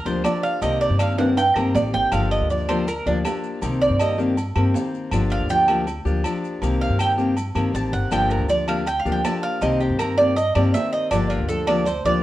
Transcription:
0.05 upright bass D2, steel-string acoustic guitar F3 A#3 D4 G4, cuban tres C5, maracas
0.23 steel-string acoustic guitar F3 D4 G4, cuban tres D5, low timbale, low agogo, claves, maracas
0.43 cuban tres F5, maracas
0.61 upright bass C2, steel-string acoustic guitar C3 D#3 A#3 C4 G4, cuban tres D#5, low agogo, maracas
0.81 cuban tres D5, maracas
0.90 upright bass G2
0.99 steel-string acoustic guitar D#3 A#3 C4 G4, cuban tres F5, low agogo, claves, maracas
1.17 steel-string acoustic guitar D#3 A#3 C4 G4, cuban tres F#5, high timbale, maracas
1.37 cuban tres G5, muted steel-string acoustic guitar stroke, high timbale, low agogo, maracas
1.55 upright bass G2, steel-string acoustic guitar D#3 A#3 C4 G4, cuban tres A#4, low agogo, claves, maracas
1.74 upright bass A1, steel-string acoustic guitar D#3 A#3 C4 G4, cuban tres D5, low timbale, maracas
1.93 upright bass G1, cuban tres G5, low timbale, maracas
2.12 upright bass G1, steel-string acoustic guitar D3 F3 A#3 D4 G4, cuban tres F5, low agogo, claves, maracas
2.31 cuban tres D#5, low agogo, maracas
2.40 upright bass D2
2.50 steel-string acoustic guitar F3 A#3 D4 G4, cuban tres D5, maracas
2.68 steel-string acoustic guitar F3 A#3 D4 G4, cuban tres C5, low agogo, claves, maracas
2.87 cuban tres A#4, muted steel-string acoustic guitar stroke, low agogo, maracas
3.05 upright bass D2, steel-string acoustic guitar F3 A#3 D4 G4, cuban tres D4, maracas
3.25 steel-string acoustic guitar F3 A#3 D4 G4, low timbale, low agogo, claves, maracas
3.44 maracas
3.62 upright bass C2, steel-string acoustic guitar C3 D#3 A#3 C4 G4, low agogo, maracas
3.82 cuban tres D5, maracas
3.90 upright bass G2
3.99 steel-string acoustic guitar D#3 A#3 C4 G4, cuban tres D#5, low agogo, claves, maracas
4.18 steel-string acoustic guitar D#3 A#3 C4 G4, maracas
4.37 muted steel-string acoustic guitar stroke, low agogo, maracas
4.55 upright bass G2, steel-string acoustic guitar D#3 A#3 C4 G4, low agogo, claves, maracas
4.74 steel-string acoustic guitar D#3 A#3 C4 G4, low timbale, maracas
4.94 maracas
5.11 upright bass G1, steel-string acoustic guitar D3 F3 A#3 D4 G4, low agogo, claves, maracas
5.30 cuban tres F5, low agogo, maracas
5.39 upright bass D2
5.49 steel-string acoustic guitar F3 A#3 D4 G4, cuban tres G5, maracas
5.68 steel-string acoustic guitar F3 A#3 D4 G4, low agogo, claves, maracas
5.87 muted steel-string acoustic guitar stroke, low agogo, maracas
6.05 upright bass D2, steel-string acoustic guitar F3 A#3 D4 G4, maracas
6.24 steel-string acoustic guitar F3 A#3 D4 G4, low agogo, claves, maracas
6.44 maracas
6.62 upright bass C2, steel-string acoustic guitar C3 D#3 A#3 C4 G4, low agogo, maracas
6.81 cuban tres F5, maracas
6.90 upright bass G2
6.99 steel-string acoustic guitar D#3 A#3 C4 G4, cuban tres G5, low agogo, claves, maracas
7.18 steel-string acoustic guitar D#3 A#3 C4 G4, maracas
7.37 muted steel-string acoustic guitar stroke, low agogo, maracas
7.55 upright bass G2, steel-string acoustic guitar D#3 A#3 C4 G4, low agogo, claves, maracas
7.73 upright bass A1, steel-string acoustic guitar D#3 A#3 C4 G4, cuban tres A5, maracas
7.93 upright bass G1, cuban tres F#5, maracas
8.11 upright bass G1, steel-string acoustic guitar D3 F3 A#3 D4 G4, cuban tres G5, low agogo, claves, maracas
8.30 cuban tres A#4, low agogo, maracas
8.39 upright bass D2
8.48 steel-string acoustic guitar F3 A#3 D4 G4, cuban tres D5, maracas
8.68 steel-string acoustic guitar F3 A#3 D4 G4, cuban tres F5, low agogo, claves, maracas
8.86 cuban tres G5, muted steel-string acoustic guitar stroke, low agogo, maracas
8.99 cuban tres F5
9.05 upright bass D2, steel-string acoustic guitar F3 A#3 D4 G4, maracas
9.12 cuban tres G5
9.23 steel-string acoustic guitar F3 A#3 D4 G4, cuban tres A5, low timbale, low agogo, claves, maracas
9.43 cuban tres F5, maracas
9.61 upright bass C2, steel-string acoustic guitar C3 D#3 A#3 C4 G4, cuban tres D#5, low agogo, maracas
9.80 cuban tres G4, maracas
9.90 upright bass G2
9.99 steel-string acoustic guitar D#3 A#3 C4 G4, cuban tres A#4, low agogo, claves, maracas
10.18 steel-string acoustic guitar D#3 A#3 C4 G4, cuban tres D5, maracas
10.36 cuban tres D#5, muted steel-string acoustic guitar stroke, low agogo, maracas
10.55 upright bass G2, steel-string acoustic guitar D#3 A#3 C4 G4, cuban tres D5, low agogo, claves, maracas
10.74 steel-string acoustic guitar D#3 A#3 C4 G4, cuban tres E5, low timbale, maracas
10.93 cuban tres D#5, maracas
11.11 upright bass G1, steel-string acoustic guitar D3 F3 A#3 D4 G4, cuban tres D5, low agogo, claves, maracas
11.30 cuban tres F4, low agogo, maracas
11.39 upright bass D2
11.49 steel-string acoustic guitar F3 A#3 D4 G4, cuban tres A4, maracas
11.67 steel-string acoustic guitar F3 A#3 D4 G4, cuban tres D5, low agogo, claves, maracas
11.86 cuban tres C5, muted steel-string acoustic guitar stroke, low agogo, maracas
12.05 upright bass D2, steel-string acoustic guitar F3 A#3 D4 G4, cuban tres D5, maracas

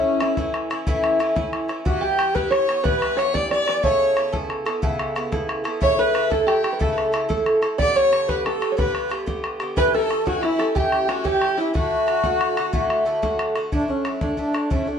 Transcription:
Already playing: bouzouki A2 E3 C#4 E4, five-string banjo C#4, alto flute C#4, fiddle C#4
0.20 bouzouki A2 E3 C#4 E4, five-string banjo E4, bodhran
0.37 bouzouki A2 E3 C#4 E4, bodhran
0.54 bodhran
0.70 bouzouki E3 C#4 E4, bodhran
0.87 bouzouki A2 E3 C#4 E4, bodhran
1.04 bodhran
1.19 bouzouki A2 E3 C#4 E4, bodhran
1.36 bouzouki A2 E3 C#4 E4, bodhran
1.53 bodhran
1.68 bouzouki E3 C#4 E4, bodhran
1.85 bouzouki G2 E3 B3 G4, alto flute F#4, five-string banjo F#4, fiddle F#4, bodhran
2.01 five-string banjo G4, alto flute G4, fiddle G4
2.18 bouzouki G2 E3 B3 G4, bodhran
2.34 bouzouki G2 E3 B3 G4, alto flute B4, five-string banjo B4, fiddle B4, bodhran
2.51 five-string banjo C#5, alto flute C#5, fiddle C#5, bodhran
2.67 bouzouki E3 B3 G4, bodhran
2.83 bouzouki G2 E3 B3 G4, alto flute B4, five-string banjo B4, fiddle B4, bodhran
3.02 bodhran
3.16 bouzouki G2 E3 B3 G4, alto flute C#5, five-string banjo C#5, fiddle C#5, bodhran
3.33 bouzouki G2 E3 B3 G4, alto flute D5, five-string banjo D5, fiddle D5, bodhran
3.49 alto flute D5, fiddle D5, five-string banjo D5, bodhran
3.66 bouzouki E3 B3 G4, five-string banjo D5, bodhran
3.83 bouzouki C#3 B3 E4 A4, alto flute C#5, fiddle C#5, five-string banjo C#5, bodhran
4.16 bouzouki C#3 B3 E4 A4, bodhran
4.32 bouzouki C#3 B3 E4 A4, bodhran
4.50 bodhran
4.65 bouzouki B3 E4 A4, bodhran
4.82 bouzouki C#3 B3 E4 A4, bodhran
4.99 bodhran
5.16 bouzouki C#3 B3 E4 A4, bodhran
5.32 bouzouki C#3 B3 E4 A4, bodhran
5.49 bodhran
5.64 bouzouki B3 E4 A4, bodhran
5.80 bouzouki C#3 A3 E4 A4, alto flute C#5, fiddle C#5, five-string banjo C#5, bodhran
5.98 alto flute B4, fiddle B4, five-string banjo B4
6.14 bouzouki C#3 A3 E4 A4, bodhran
6.30 bouzouki C#3 A3 E4 A4, fiddle A4, alto flute A4, five-string banjo A4, bodhran
6.47 five-string banjo G4, fiddle G4, alto flute G4, bodhran
6.63 bouzouki A3 E4 A4, bodhran
6.72 five-string banjo B4
6.79 bouzouki C#3 A3 E4 A4, alto flute A4, fiddle A4, five-string banjo A4, bodhran
6.92 fiddle B4
6.98 bodhran
7.02 fiddle A4
7.12 bouzouki C#3 A3 E4 A4, bodhran
7.29 bouzouki C#3 A3 E4 A4, bodhran
7.46 bodhran
7.62 bouzouki A3 E4 A4, bodhran
7.78 bouzouki G2 D3 B3 G4, five-string banjo D5, fiddle D5, alto flute D5, bodhran
7.95 alto flute C#5, fiddle C#5, five-string banjo C#5
8.11 bouzouki G2 D3 B3 G4, bodhran
8.28 bouzouki G2 D3 B3 G4, alto flute B4, five-string banjo B4, fiddle B4, bodhran
8.45 alto flute A4, fiddle A4, five-string banjo A4, bodhran
8.60 bouzouki D3 B3 G4, bodhran
8.72 five-string banjo C#5
8.77 bouzouki G2 D3 B3 G4, fiddle B4, alto flute B4, five-string banjo B4, bodhran
8.95 bodhran
9.09 bouzouki G2 D3 B3 G4, bodhran
9.26 bouzouki G2 D3 B3 G4, bodhran
9.44 bodhran
9.60 bouzouki D3 B3 G4, bodhran
9.76 bouzouki A2 E3 C#4 G4, fiddle B4, alto flute B4, five-string banjo B4, bodhran
9.94 fiddle A4, alto flute A4, five-string banjo A4
10.09 bouzouki A2 E3 C#4 G4, bodhran
10.25 bouzouki A2 E3 C#4 G4, fiddle F#4, five-string banjo F#4, alto flute F#4, bodhran
10.41 fiddle E4, five-string banjo E4, alto flute E4, bodhran
10.59 bouzouki E3 C#4 G4, five-string banjo A4, alto flute A4, bodhran
10.75 bouzouki A2 E3 C#4 G4, five-string banjo G4, fiddle G4, alto flute G4, bodhran
10.92 bodhran
11.08 bouzouki A2 E3 C#4 G4, fiddle F#4, five-string banjo F#4, alto flute F#4, bodhran
11.24 bouzouki A2 E3 C#4 G4, five-string banjo G4, fiddle G4, alto flute G4, bodhran
11.42 bodhran
11.57 bouzouki E3 C#4 G4, five-string banjo E4, fiddle E4, alto flute E4
11.74 bouzouki A2 D3 A3 F#4, fiddle F#4, five-string banjo F#4, alto flute F#4, bodhran
12.07 bouzouki A2 D3 A3, bodhran
12.24 bouzouki A2 D3 A3 F#4, bodhran
12.41 bodhran
12.57 bouzouki D3 A3 F#4, bodhran
12.73 bouzouki A2 D3 A3 F#4, bodhran
12.90 bodhran
13.05 bouzouki A2 D3 A3 F#4
13.22 bouzouki A2 D3 A3 F#4, bodhran
13.39 bodhran
13.55 bouzouki D3 A3 F#4, bodhran
13.72 bouzouki A2 F#3 A3 D4, alto flute D4, bodhran
13.88 bouzouki F#3 A3 D4, alto flute C#4, bodhran
14.05 bouzouki A2 F#3 A3 D4, bodhran
14.21 bouzouki A2 F#3 A3 D4, alto flute D4, bodhran
14.37 bouzouki A2 F#3 A3 D4, alto flute D4, bodhran
14.53 bouzouki F#3 A3 D4, bodhran
14.70 bouzouki A2 F#3 A3 D4, alto flute C#4, bodhran
14.87 bouzouki F#3 A3 D4, alto flute D4

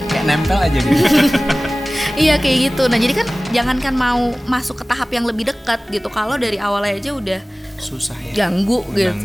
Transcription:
Already playing: reed electric piano F#3 A#3 D#4 G#4, string section G#3 G#4
0.09 snare, closed hi-hat
0.30 snare
0.45 kick, closed hi-hat
0.63 kick
0.80 cello C#4, closed hi-hat
1.15 snare, closed hi-hat
1.36 cello C#4
1.50 snare, closed hi-hat
1.69 closed hi-hat
1.86 closed hi-hat
2.06 snare
2.20 reed electric piano D#3 F#3 C#4 F4, cello F#3, kick, closed hi-hat
2.56 cello F#3, closed hi-hat
2.91 snare, closed hi-hat
3.27 cello F#3, snare, closed hi-hat
3.45 snare, closed hi-hat
3.62 analog synth bass D#1, snare, closed hi-hat
3.80 snare, closed hi-hat
3.97 snare, closed hi-hat
4.16 cello F#3, snare, closed hi-hat
4.33 analog synth bass C#2, snare, closed hi-hat
4.68 closed hi-hat
5.02 reed electric piano D#3 F#3 C#4 F4, kick, closed hi-hat
5.24 cello G#3
5.38 kick, closed hi-hat
5.74 snare, closed hi-hat
5.93 analog synth bass D#1, snare
6.09 kick, closed hi-hat
6.28 kick
6.44 analog synth bass C#2, cello C#4, snare, closed hi-hat
6.80 snare, closed hi-hat
7.00 cello C#4
7.15 snare, closed hi-hat
7.34 closed hi-hat
7.50 snare, closed hi-hat

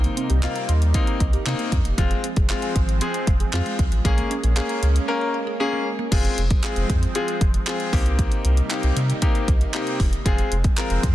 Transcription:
Already playing: analog synth pad C3 G3 A#3 D#4, grand piano A#3 C4 D#4
0.04 synth arpeggio sound A#3, closed hi-hat
0.17 synth arpeggio sound C4, closed hi-hat
0.30 sub bass C2, synth arpeggio sound G4, closed hi-hat
0.43 grand piano A#3 C4 F4, synth arpeggio sound D#5, clap, closed hi-hat
0.56 synth arpeggio sound A#5, closed hi-hat
0.69 sub bass D#2, synth arpeggio sound C6, closed hi-hat
0.82 closed hi-hat
0.94 grand piano A#3 C4 D#4, synth arpeggio sound C6, kick, closed hi-hat
1.07 synth arpeggio sound A#5, closed hi-hat
1.20 sub bass C2, synth arpeggio sound D#5, kick, closed hi-hat
1.33 synth arpeggio sound G4, closed hi-hat
1.46 sub bass C3, grand piano A#3 C4 D#4, synth arpeggio sound C4, clap, closed hi-hat
1.59 synth arpeggio sound A#3, closed hi-hat
1.72 sub bass F2, kick, closed hi-hat
1.85 sub bass E1, synth arpeggio sound A#3, closed hi-hat
1.98 sub bass F1, analog synth pad F3 G#3 C4, synth arpeggio sound F3, grand piano G#3 C4 F4, kick, closed hi-hat
2.11 synth arpeggio sound G#3, closed hi-hat
2.24 synth arpeggio sound C4, closed hi-hat
2.36 sub bass F1, synth arpeggio sound G#4, kick, closed hi-hat
2.49 grand piano G#3 C4 F4, synth arpeggio sound F5, clap, closed hi-hat
2.62 synth arpeggio sound G#5, closed hi-hat
2.75 sub bass G#1, synth arpeggio sound C6, kick, closed hi-hat
2.89 closed hi-hat
3.01 grand piano G#3 C4 G#4, synth arpeggio sound C6, closed hi-hat
3.14 synth arpeggio sound G#5, closed hi-hat
3.27 sub bass F1, synth arpeggio sound F5, kick, closed hi-hat
3.40 synth arpeggio sound G#4, closed hi-hat
3.53 sub bass F2, grand piano G#3 C4 F4, synth arpeggio sound C4, clap, closed hi-hat
3.66 synth arpeggio sound G#3, closed hi-hat
3.79 sub bass C2, kick, closed hi-hat
3.92 sub bass A1, synth arpeggio sound G#3, closed hi-hat
4.05 sub bass A#1, synth arpeggio sound F3, grand piano A#3 C#4 G#4, analog synth pad A#3 C#4, kick, closed hi-hat
4.18 synth arpeggio sound A#3, closed hi-hat
4.31 synth arpeggio sound C#4, closed hi-hat
4.44 sub bass A#1, synth arpeggio sound G#4, closed hi-hat
4.56 grand piano A#3 C#4 G#4, synth arpeggio sound F5, clap, closed hi-hat
4.69 synth arpeggio sound A#5, closed hi-hat
4.82 sub bass C#2, synth arpeggio sound C#6, closed hi-hat
4.96 closed hi-hat
5.08 grand piano A#3 C#4 A#4, synth arpeggio sound C#6
5.21 synth arpeggio sound A#5
5.34 synth arpeggio sound F5
5.47 synth arpeggio sound G#4
5.60 grand piano A#3 C#4 G#4, synth arpeggio sound C#4
5.73 synth arpeggio sound A#3
5.99 synth arpeggio sound A#3
6.12 sub bass F1, analog synth pad F3 G#3 C4, grand piano G#3 C4 F4 G#4, kick, closed hi-hat, crash
6.25 closed hi-hat
6.38 sub bass F1, closed hi-hat
6.50 kick, closed hi-hat
6.63 grand piano G#3 C4 F4 G#4, clap, closed hi-hat
6.76 sub bass F1, closed hi-hat
6.90 sub bass F2, kick, closed hi-hat
7.03 closed hi-hat
7.15 grand piano G#3 C4 F4 G#4, closed hi-hat
7.28 closed hi-hat
7.41 sub bass F1, kick, closed hi-hat
7.54 closed hi-hat
7.67 grand piano G#3 C4 F4 G#4, clap, closed hi-hat
7.80 closed hi-hat
7.93 sub bass C2, analog synth pad C3 G3 A#3 D#4, grand piano A#3 C4 D#4 G4, kick, open hi-hat
8.06 closed hi-hat
8.19 kick, closed hi-hat
8.32 closed hi-hat
8.45 sub bass C2, closed hi-hat
8.57 closed hi-hat
8.70 grand piano A#3 C4 D#4 G4, clap, closed hi-hat
8.83 sub bass C2, closed hi-hat
8.96 sub bass C3, closed hi-hat
9.10 closed hi-hat
9.22 grand piano A#3 C4 D#4 G4, kick, closed hi-hat
9.35 closed hi-hat
9.48 sub bass C2, kick, closed hi-hat
9.61 closed hi-hat
9.74 grand piano A#3 C4 D#4 G4, clap, closed hi-hat
9.87 closed hi-hat
10.00 sub bass E1, kick, open hi-hat
10.13 closed hi-hat
10.25 sub bass F1, analog synth pad F3 G#3 C4, grand piano G#3 C4 F4 G#4, kick, closed hi-hat
10.38 closed hi-hat
10.52 sub bass F1, closed hi-hat
10.64 kick, closed hi-hat
10.77 grand piano G#3 C4 F4 A#4, clap, closed hi-hat
10.90 sub bass F1, closed hi-hat
11.03 sub bass F2, kick, closed hi-hat

